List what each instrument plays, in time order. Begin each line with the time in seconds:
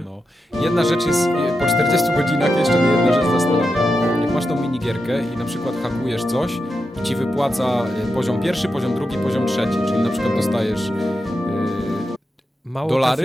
0.53 tuba A#1, euphonium D3, trombone section F4, cornet D5, woodwind section D5, concert bass drum, snare, crash
0.67 snare
0.79 euphonium D#3, french horn section D4 F4 A#4, cornet D#5, woodwind section D#5, snare
1.07 tuba F2, euphonium F3, cornet F5, woodwind section F5, concert bass drum, snare
1.33 euphonium D#3, french horn section D4 F4 A#4, cornet D#5, woodwind section D#5
1.47 snare
1.59 tuba A#1, euphonium F3, trombone section D4, cornet F5, woodwind section F5, concert bass drum
1.87 french horn section D4 F4 A#4, trombone section D#4, snare
2.14 tuba F2, trombone section D4, concert bass drum, snare
2.40 euphonium G3, trombone section C4, french horn section D4 F4 A#4, woodwind section G5, cornet G5, snare
2.66 tuba A#1, euphonium F3, woodwind section F5, cornet F5, concert bass drum, snare, crash
2.81 snare
2.94 french horn section D4 F4 A#4, snare
3.07 euphonium D#3, woodwind section D#5, cornet D#5
3.20 tuba F2, euphonium D3, woodwind section D5, cornet D5, concert bass drum, snare
3.48 french horn section D4 F4 A#4
3.62 euphonium C3, cornet C5, woodwind section C5, snare
3.74 tuba A#1, euphonium D3, trombone section A#3, cornet D5, woodwind section D5, concert bass drum
4.01 trombone section D4, french horn section D4 F4 A#4, cornet G4, snare
4.28 tuba F2, cornet F4, trombone section F4, concert bass drum, snare
4.55 french horn section D4 F4 A#4, snare
4.81 tuba A#1, trombone section A#3 D4, woodwind section A#4 D5, cornet A#4, concert bass drum, snare, crash
5.09 french horn section A#3 D4 F4
5.22 snare
5.35 tuba F2, cornet D5, concert bass drum, snare
5.63 french horn section A#3 D4 F4
5.76 cornet C5
5.89 tuba A#1, cornet A#4, concert bass drum, snare
6.15 french horn section A#3 D4 F4, cornet D5
6.29 snare
6.42 tuba F2, concert bass drum
6.69 french horn section A#3 D4 F4, cornet C5, snare
6.95 tuba G2, trombone section A#3 D#4, woodwind section A#4 D#5, cornet A#4, concert bass drum, snare
7.22 french horn section A#3 D#4
7.36 cornet A4, snare
7.49 tuba G2, cornet G4, concert bass drum, snare
7.75 french horn section A#3 D#4, cornet A#4
8.03 tuba G2, concert bass drum, snare
8.29 french horn section A#3 D#4, cornet A4
8.44 snare
8.56 tuba G2, cornet G4, concert bass drum
8.83 french horn section A#3 D#4, snare
9.10 tuba G2, trombone section A#3 D#4, woodwind section A#4 D#5, cornet C5, concert bass drum, snare, crash
9.37 french horn section A#3 D#4
9.51 snare
9.64 tuba G2, cornet D#5, concert bass drum, snare
9.90 french horn section A#3 D#4
10.05 cornet D5
10.18 tuba G2, cornet C5, concert bass drum, snare
10.44 french horn section A#3 D#4
10.58 snare
10.71 tuba G2, cornet A#4, concert bass drum
10.99 french horn section A#3 D#4, snare
11.25 tuba F2, trombone section A#3 D4, woodwind section A#4 D5, cornet D5, concert bass drum, snare
11.52 french horn section A#3 D4 F4
11.65 snare
11.79 tuba F2, euphonium F3, concert bass drum, snare
12.06 french horn section A#3 D4 F4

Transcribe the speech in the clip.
No. Jedna rzecz jest, po 40 godzinach jeszcze mnie jedna rzecz zastanawia. Jak masz tą minigierkę i na przykład hakujesz coś i ci wypłaca y, poziom pierwszy, poziom drugi, poziom trzeci, czyli na przykład dostajesz y, Mało Dolary?